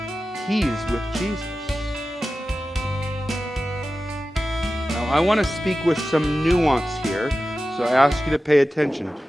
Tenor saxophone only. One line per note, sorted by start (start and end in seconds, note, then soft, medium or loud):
0.00 0.10 E4 medium
0.09 0.61 F#4 medium
0.62 1.17 E4 medium
1.16 1.69 D4 medium
1.69 2.23 D4 medium
2.22 2.75 C4 medium
2.76 3.30 C4 medium
3.29 3.85 B3 medium
3.83 4.23 D4 medium
4.36 4.91 E4 loud
4.89 5.43 D4 medium
5.43 5.99 E4 medium
5.97 6.52 G4 loud
6.51 7.06 F#4 medium
7.04 7.58 E4 medium
7.57 8.13 F#4 medium
8.12 8.38 E4 loud